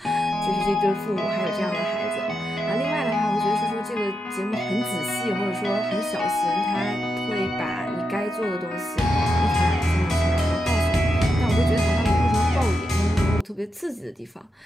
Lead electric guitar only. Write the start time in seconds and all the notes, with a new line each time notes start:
0.05 G#5
1.18 E5
1.46 D#5
1.75 E5
2.30 F#5
2.57 E5
3.12 G#5
4.53 F#5
5.65 E5
5.91 D#5
6.19 G#5
6.75 F#5
7.83 E5
8.99 G#5
10.11 E5
10.39 D#5
10.67 E5
11.23 F#5
11.51 E5
12.05 G#5